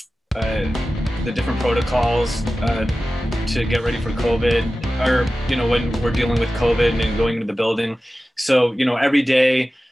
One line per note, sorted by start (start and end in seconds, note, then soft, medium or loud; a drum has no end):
0.31 kick loud
0.31 china medium
0.42 0.52 D1 loud
0.42 0.52 D2 medium
0.42 0.53 A2 loud
0.42 kick medium
0.54 0.63 D1 medium
0.54 0.62 D2 medium
0.54 0.62 A2 medium
0.63 0.74 D1 medium
0.63 0.74 D2 medium
0.63 0.74 A2 medium
0.74 0.85 F1 loud
0.74 0.84 F2 loud
0.74 0.85 C3 loud
0.74 snare loud
0.74 china medium
0.85 0.96 D1 medium
0.85 0.94 D2 medium
0.85 0.95 A2 medium
0.95 1.06 D1 medium
0.95 1.05 D2 medium
0.95 1.04 A2 medium
1.05 1.16 A1 medium
1.05 1.16 A2 medium
1.05 1.17 E3 loud
1.05 kick loud
1.17 1.28 D1 medium
1.17 1.27 D2 medium
1.17 1.28 A2 medium
1.17 china medium
1.28 muted overdriven electric guitar stroke medium
1.28 muted distorted electric guitar stroke medium
1.28 muted fingered electric bass stroke soft
1.38 1.78 C2 loud
1.38 1.80 C3 medium
1.38 1.81 G3 loud
1.38 1.81 C4 loud
1.38 kick loud
1.60 snare loud
1.60 china medium
1.81 2.01 D1 medium
1.81 2.02 D2 medium
1.81 2.02 A2 loud
1.81 2.02 D3 loud
1.81 kick loud
2.02 2.23 A#1 loud
2.02 2.23 A#2 loud
2.02 2.23 F3 loud
2.02 2.23 A#3 loud
2.02 kick loud
2.02 china medium
2.24 2.34 D1 loud
2.24 2.34 D2 medium
2.24 2.34 A2 loud
2.35 2.45 D1 medium
2.35 2.44 D2 medium
2.35 2.44 A2 medium
2.45 2.56 D1 medium
2.45 2.56 D2 medium
2.45 2.56 A2 medium
2.45 snare loud
2.45 china medium
2.57 2.67 D1 medium
2.57 2.67 D2 medium
2.57 2.68 A2 medium
2.67 2.78 F1 loud
2.67 2.77 F2 medium
2.67 2.78 C3 loud
2.67 kick loud
2.78 2.88 D1 medium
2.78 2.88 D2 medium
2.78 2.89 A2 medium
2.88 2.99 D1 medium
2.88 2.99 D2 loud
2.88 3.00 A2 loud
2.88 kick loud
2.88 china medium
3.00 3.20 F1 loud
3.00 3.21 F2 loud
3.00 3.21 C3 loud
3.00 3.21 F3 loud
3.22 3.32 D1 medium
3.22 3.33 D2 medium
3.22 3.33 A2 medium
3.31 3.42 A1 loud
3.31 3.43 A2 medium
3.31 3.43 E3 loud
3.31 snare loud
3.31 china medium
3.42 3.63 D1 medium
3.42 3.61 D2 medium
3.42 3.61 A2 medium
3.65 3.75 D1 medium
3.65 3.76 D2 medium
3.65 3.76 A2 medium
3.75 kick loud
3.75 china medium
3.75 crash loud
3.86 3.96 D1 loud
3.86 3.96 D2 medium
3.86 3.96 A2 loud
3.86 kick medium
3.97 4.07 D1 medium
3.97 4.08 D2 medium
3.97 4.08 A2 medium
4.08 4.18 D1 medium
4.08 4.19 D2 medium
4.08 4.19 A2 medium
4.18 4.28 F1 loud
4.18 4.29 F2 medium
4.18 4.30 C3 loud
4.18 snare loud
4.18 china medium
4.29 4.39 D1 medium
4.29 4.41 D2 medium
4.29 4.41 A2 medium
4.40 4.50 D1 medium
4.40 4.52 D2 medium
4.40 4.51 A2 medium
4.51 4.61 A1 loud
4.51 4.62 A2 loud
4.51 4.62 E3 loud
4.51 kick loud
4.61 4.72 D1 medium
4.61 4.72 D2 medium
4.61 4.74 A2 medium
4.61 china medium
4.72 muted overdriven electric guitar stroke medium
4.72 muted fingered electric bass stroke soft
4.72 muted distorted electric guitar stroke medium
4.84 5.24 C2 medium
4.84 5.25 C3 medium
4.84 5.26 G3 medium
4.84 5.27 C4 loud
4.84 kick loud
5.05 snare loud
5.05 china medium
5.26 5.47 D1 medium
5.26 5.47 D2 loud
5.26 5.48 A2 loud
5.26 5.48 D3 loud
5.26 kick loud
5.48 5.69 A#1 loud
5.48 5.68 A#2 medium
5.48 5.69 F3 loud
5.48 5.70 A#3 loud
5.48 kick loud
5.48 china medium
5.69 5.81 D1 medium
5.69 5.79 D2 medium
5.69 5.80 A2 loud
5.80 5.92 D1 medium
5.80 5.90 D2 medium
5.80 5.90 A2 medium
5.91 6.04 D1 medium
5.91 6.01 D2 medium
5.91 6.01 A2 medium
5.91 snare loud
5.91 china medium
5.95 6.05 D2 medium
5.95 6.05 A2 medium
6.02 6.14 D1 medium
6.02 6.13 D2 medium
6.02 6.14 A2 medium
6.13 6.25 F1 loud
6.13 6.25 F2 loud
6.13 6.25 C3 loud
6.13 kick loud
6.25 6.36 D1 medium
6.25 6.35 D2 medium
6.25 6.34 A2 medium
6.36 6.57 A1 medium
6.36 6.58 A2 loud
6.36 6.58 E3 loud
6.36 6.58 A3 loud
6.36 kick loud
6.36 china medium
6.58 6.69 D1 loud
6.58 6.67 D2 loud
6.58 6.68 A2 loud
6.68 6.91 F1 medium
6.68 6.90 F2 medium
6.68 6.90 C3 loud
6.68 6.91 F3 loud
6.80 high tom medium
6.91 7.02 D1 medium
6.91 6.99 D2 medium
6.91 7.00 A2 loud
7.00 7.23 D1 loud
7.00 7.19 D2 medium
7.00 7.20 A2 loud
7.00 7.20 D3 loud
7.00 kick loud
7.00 crash medium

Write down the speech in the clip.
uh, the different protocols uh, to get ready for COVID, or you know, when we're dealing with COVID and going into the building. So, you know, every day,